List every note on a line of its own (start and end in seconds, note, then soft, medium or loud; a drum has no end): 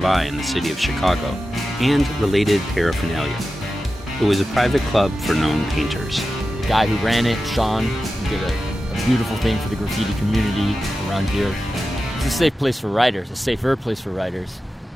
0.00 0.13 G1 medium
0.00 0.14 G2 loud
0.00 0.12 G3 medium
0.00 0.13 A#3 medium
0.00 0.13 D4 medium
0.00 0.15 D4 medium
0.00 0.13 G4 medium
0.14 0.35 G3 medium
0.14 0.35 A#3 medium
0.14 0.35 D4 medium
0.14 0.58 D4 medium
0.14 0.36 A4 medium
0.14 muted fingered electric bass stroke soft
0.14 muted overdriven electric guitar stroke medium
0.14 kick loud
0.14 open hi-hat medium
0.36 0.59 C2 medium
0.36 0.60 C3 loud
0.36 0.58 G3 medium
0.36 0.59 A#3 medium
0.36 0.59 D4 medium
0.36 0.59 F4 medium
0.36 open hi-hat soft
0.60 0.81 G3 medium
0.60 0.81 A#3 medium
0.60 0.81 D4 medium
0.60 0.82 G4 medium
0.60 muted fingered electric bass stroke soft
0.60 muted overdriven electric guitar stroke medium
0.60 snare loud
0.60 open hi-hat medium
0.83 1.05 C#2 medium
0.83 1.06 C#3 medium
0.83 1.05 G3 medium
0.83 1.05 A#3 loud
0.83 1.05 A#3 medium
0.83 1.05 D4 medium
0.83 1.05 G4 medium
0.83 kick medium
0.83 open hi-hat medium
1.06 1.29 G1 medium
1.06 1.29 G2 loud
1.06 1.28 G3 medium
1.06 1.72 A#3 loud
1.06 1.29 A#3 medium
1.06 kick loud
1.06 open hi-hat medium
1.10 1.29 D4 medium
1.10 1.29 A4 loud
1.30 1.52 G1 medium
1.30 1.49 G2 medium
1.30 1.51 G3 medium
1.30 1.51 A#3 medium
1.30 1.52 D4 medium
1.30 1.52 G4 medium
1.30 open hi-hat medium
1.53 1.96 A#1 medium
1.53 1.99 A#2 loud
1.53 1.75 G3 medium
1.53 1.75 A#3 medium
1.53 1.75 D4 medium
1.53 1.76 G4 medium
1.53 snare loud
1.53 open hi-hat medium
1.77 1.97 G3 medium
1.77 1.97 A#3 medium
1.77 1.98 D4 medium
1.77 1.98 G4 medium
1.77 open hi-hat medium
2.00 2.21 D2 medium
2.00 2.22 D3 loud
2.00 2.21 G3 loud
2.00 2.21 A#3 loud
2.00 2.21 D4 medium
2.00 2.22 G4 loud
2.00 kick loud
2.00 open hi-hat medium
2.23 2.44 G1 medium
2.23 2.41 G2 medium
2.23 2.43 G3 medium
2.23 2.43 A#3 medium
2.23 2.44 D4 medium
2.23 2.44 A#4 loud
2.23 open hi-hat medium
2.45 2.67 C2 medium
2.45 2.68 C3 loud
2.45 2.67 G3 medium
2.45 2.66 A#3 medium
2.45 2.67 D4 medium
2.45 2.67 G4 medium
2.45 snare loud
2.45 open hi-hat medium
2.68 2.90 G1 medium
2.68 2.87 G2 medium
2.68 2.89 G3 medium
2.68 2.90 A#3 medium
2.68 2.90 D4 medium
2.68 2.90 G4 loud
2.68 kick medium
2.68 open hi-hat medium
2.91 3.14 G1 medium
2.91 3.14 G2 loud
2.91 3.12 G3 loud
2.91 3.13 A#3 medium
2.91 3.13 D4 medium
2.91 3.13 G4 loud
2.91 kick loud
2.91 open hi-hat medium
3.15 3.37 A#1 medium
3.15 3.37 A#2 medium
3.15 3.34 G3 medium
3.15 3.34 A#3 medium
3.15 3.34 D4 medium
3.15 3.36 G4 loud
3.15 open hi-hat medium
3.35 3.57 G2 medium
3.35 3.57 G3 medium
3.35 3.58 A#3 medium
3.35 3.58 D4 medium
3.35 3.58 G4 medium
3.35 open hi-hat medium
3.39 3.60 G1 medium
3.39 snare loud
3.60 3.83 G1 loud
3.60 3.83 G2 loud
3.60 3.81 G3 medium
3.60 3.81 A#3 medium
3.60 3.81 D4 medium
3.60 3.82 G4 medium
3.60 open hi-hat medium
3.83 4.04 G3 loud
3.83 4.04 A#3 medium
3.83 4.05 D4 medium
3.83 4.05 G4 loud
3.83 muted overdriven electric guitar stroke medium
3.83 muted fingered electric bass stroke soft
3.83 kick loud
3.83 open hi-hat medium
4.06 4.29 C2 loud
4.06 4.30 C3 medium
4.06 4.27 G3 medium
4.06 4.27 A#3 medium
4.06 4.27 D4 medium
4.06 4.28 G4 medium
4.06 open hi-hat soft
4.29 4.51 G3 medium
4.29 4.79 A3 medium
4.29 4.51 A#3 medium
4.29 4.51 D4 medium
4.29 4.52 A4 medium
4.29 muted fingered electric bass stroke soft
4.29 muted overdriven electric guitar stroke medium
4.29 snare loud
4.29 open hi-hat medium
4.52 4.76 C#2 medium
4.52 4.76 C#3 medium
4.52 4.74 G3 medium
4.52 4.74 A#3 medium
4.52 4.74 D4 medium
4.52 4.75 G4 medium
4.52 snare medium
4.66 floor tom medium
4.75 4.99 G1 medium
4.75 4.99 G2 loud
4.75 4.97 G3 medium
4.75 4.97 A#3 medium
4.75 4.97 D4 medium
4.75 4.98 G4 loud
4.75 kick loud
4.75 open hi-hat medium
4.75 splash medium
4.79 5.00 A#3 medium
5.00 5.22 G1 medium
5.00 5.19 G2 medium
5.00 5.21 G3 medium
5.00 5.22 A#3 medium
5.00 5.22 D4 medium
5.00 5.49 D4 medium
5.00 5.22 G4 medium
5.00 open hi-hat medium
5.23 5.66 A#1 medium
5.23 5.69 A#2 medium
5.23 5.44 G3 medium
5.23 5.44 A#3 medium
5.23 5.45 D4 medium
5.23 5.45 A4 medium
5.23 snare loud
5.23 open hi-hat medium
5.45 5.67 G3 medium
5.45 5.67 A#3 medium
5.45 5.68 D4 medium
5.45 5.67 G4 medium
5.45 open hi-hat medium
5.51 5.72 D4 medium
5.68 5.92 D2 medium
5.68 5.92 D3 loud
5.68 5.90 G3 medium
5.68 5.90 A#3 medium
5.68 5.90 D4 medium
5.68 5.90 G4 loud
5.68 kick loud
5.68 open hi-hat medium
5.73 6.14 G4 loud
5.91 6.15 G1 medium
5.91 6.11 G2 medium
5.91 6.13 G3 medium
5.91 6.13 A#3 medium
5.91 6.14 D4 medium
5.91 6.14 G4 medium
5.91 open hi-hat medium
6.15 6.37 C2 medium
6.15 6.39 C3 loud
6.15 6.36 G3 medium
6.15 6.37 A#3 medium
6.15 6.37 D4 medium
6.15 6.37 G4 medium
6.15 6.65 G4 medium
6.15 snare loud
6.15 open hi-hat medium
6.39 6.62 G1 medium
6.39 6.58 G2 medium
6.39 6.60 G3 medium
6.39 6.61 A#3 medium
6.39 6.60 D4 medium
6.39 6.61 A#4 medium
6.39 kick medium
6.39 open hi-hat medium
6.62 6.84 G1 medium
6.62 6.85 G2 medium
6.62 6.84 G3 loud
6.62 6.84 A#3 medium
6.62 6.84 D4 medium
6.62 6.84 F4 loud
6.62 7.11 A#4 loud
6.62 kick loud
6.62 open hi-hat medium
6.84 7.07 A#1 medium
6.84 7.08 A#2 loud
6.84 7.07 G3 medium
6.84 7.07 A#3 medium
6.84 7.07 D4 medium
6.84 7.07 G4 medium
6.84 open hi-hat medium
7.07 7.30 G1 medium
7.07 7.27 G2 medium
7.07 7.30 G3 medium
7.07 7.30 A#3 medium
7.07 7.30 D4 medium
7.07 7.30 G4 medium
7.07 open hi-hat medium
7.11 7.58 A4 medium
7.11 snare loud
7.31 7.53 G1 medium
7.31 7.54 G2 loud
7.31 7.52 G3 medium
7.31 7.53 A#3 medium
7.31 7.53 D4 medium
7.31 7.53 G4 medium
7.31 open hi-hat medium
7.55 7.77 G3 medium
7.55 7.77 A#3 medium
7.55 7.77 D4 medium
7.55 7.77 G4 medium
7.55 8.00 G4 medium
7.55 muted overdriven electric guitar stroke soft
7.55 kick loud
7.55 open hi-hat medium
7.78 8.00 C2 medium
7.78 8.01 C3 loud
7.78 8.00 G3 medium
7.78 7.99 A#3 medium
7.78 8.00 D4 medium
7.78 8.00 G4 medium
7.78 open hi-hat medium
8.02 8.23 G3 medium
8.02 8.23 A#3 medium
8.02 8.24 D4 medium
8.02 8.24 G4 medium
8.02 muted fingered electric bass stroke soft
8.02 muted overdriven electric guitar stroke medium
8.02 snare loud
8.02 open hi-hat medium
8.25 8.47 C#2 loud
8.25 8.47 C#3 medium
8.25 8.45 G3 medium
8.25 8.46 A#3 medium
8.25 8.46 D4 medium
8.25 8.47 G4 medium
8.25 8.47 A4 medium
8.25 kick medium
8.25 open hi-hat medium
8.48 8.70 G1 medium
8.48 8.69 G2 medium
8.48 8.69 G3 medium
8.48 8.69 A#3 medium
8.48 8.70 D4 medium
8.48 8.70 G4 loud
8.48 9.14 A#4 loud
8.48 kick loud
8.48 open hi-hat medium
8.71 8.93 G1 medium
8.71 8.90 G2 medium
8.71 8.92 G3 medium
8.71 8.93 A#3 medium
8.71 8.93 D4 medium
8.71 8.94 G4 medium
8.71 open hi-hat soft
8.94 9.38 A#1 medium
8.94 9.40 A#2 loud
8.94 9.16 G3 medium
8.94 9.16 A#3 medium
8.94 9.17 D4 medium
8.94 9.17 A4 medium
8.94 snare loud
8.94 open hi-hat medium
9.18 9.39 G3 medium
9.18 9.39 A#3 medium
9.18 9.40 D4 medium
9.18 9.40 G4 loud
9.18 open hi-hat medium
9.41 9.63 D2 loud
9.41 9.64 D3 medium
9.41 9.62 G3 loud
9.41 9.62 A#3 medium
9.41 9.63 D4 loud
9.41 9.63 G4 loud
9.41 kick loud
9.41 open hi-hat medium
9.63 9.86 G1 medium
9.63 9.83 G2 medium
9.63 9.84 G3 medium
9.63 9.85 A#3 medium
9.63 9.85 D4 medium
9.63 9.85 G4 medium
9.63 open hi-hat medium
9.87 10.10 C2 medium
9.87 10.10 C3 loud
9.87 10.08 G3 medium
9.87 10.08 A#3 medium
9.87 10.09 D4 medium
9.87 10.09 G4 medium
9.87 snare loud
9.87 open hi-hat medium
10.11 10.33 G1 medium
10.11 10.29 G2 medium
10.11 10.32 G3 medium
10.11 10.31 A#3 medium
10.11 10.32 D4 medium
10.11 10.32 A#4 loud
10.11 kick medium
10.11 open hi-hat medium
10.32 10.78 C2 medium
10.32 10.80 C3 medium
10.32 10.54 G3 loud
10.32 10.54 A#3 loud
10.32 10.55 D4 medium
10.32 10.55 G4 loud
10.32 kick loud
10.32 open hi-hat medium
10.58 10.79 G3 medium
10.58 10.79 A#3 medium
10.58 10.79 D4 medium
10.58 10.79 G4 medium
10.58 open hi-hat soft
10.80 11.24 G1 medium
10.80 11.27 G2 loud
10.80 11.01 G3 medium
10.80 11.02 A#3 medium
10.80 11.01 D4 medium
10.80 11.02 G4 medium
10.80 snare loud
10.80 open hi-hat medium
11.03 11.24 G3 medium
11.03 11.25 A#3 medium
11.03 11.25 D4 medium
11.03 11.25 G4 medium
11.03 open hi-hat medium
11.25 11.49 C2 loud
11.25 11.50 C3 loud
11.25 11.47 G3 medium
11.25 11.47 A#3 medium
11.25 11.48 D4 medium
11.25 11.47 G4 loud
11.25 kick loud
11.25 open hi-hat medium
11.50 11.72 G1 loud
11.50 11.73 G2 loud
11.50 11.70 G3 medium
11.50 11.71 A#3 medium
11.50 11.71 D4 medium
11.50 11.71 G4 medium
11.50 open hi-hat medium
11.71 11.95 F1 medium
11.71 11.96 F2 loud
11.71 11.93 G3 medium
11.71 11.81 A3 medium
11.71 11.93 A#3 medium
11.71 11.93 D4 medium
11.71 11.94 G4 medium
11.71 open hi-hat medium
11.76 snare loud
11.94 12.19 C2 medium
11.94 12.19 C3 loud
11.94 12.15 G3 medium
11.94 12.16 A#3 medium
11.94 12.16 D4 medium
11.94 12.17 G4 medium
11.94 kick medium
11.94 open hi-hat medium
12.00 12.22 A3 medium
12.17 12.39 G3 medium
12.17 12.40 A#3 medium
12.17 12.40 D4 medium
12.17 12.40 G4 loud
12.17 open hi-hat medium
12.21 12.42 G1 medium
12.21 12.43 G2 loud
12.21 12.43 A#3 medium
12.21 kick loud
12.41 12.48 G1 medium
12.41 12.48 G2 medium
12.41 12.48 G3 medium
12.41 12.48 A#3 medium
12.41 12.48 D4 medium
12.41 12.48 A4 medium
12.41 open hi-hat soft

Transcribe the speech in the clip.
buy in the city of Chicago, and related paraphernalia. It was a private club for known painters. The guy who ran it, Sean, did a, a beautiful thing for the graffiti community around here. It's a safe place for writers, a safer place for writers.